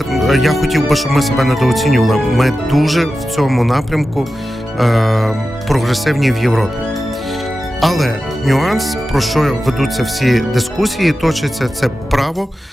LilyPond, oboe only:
\new Staff \with { instrumentName = "Oboe" } { \time 2/4 \key a \major \tempo 4 = 118 fis''4. d'''8 | cis'''8 b''8 a''4 | gis''8 fis''8 e''8 d''8 | cis''4 r4 |
r4 fis''4 | e''4 gis''4 | fis''4 e''4 | fis''4 a''4 |
b''8 a''8 fis''4 | e''4 fis''4~ | fis''4 gis''8 r8 | a''4. r8 | }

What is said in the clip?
я хотів би, щоб ми себе недооцінювали. Ми дуже в цьому напрямку прогресивні в Європі. Але нюанс, про що ведуться всі дискусії, точаться це право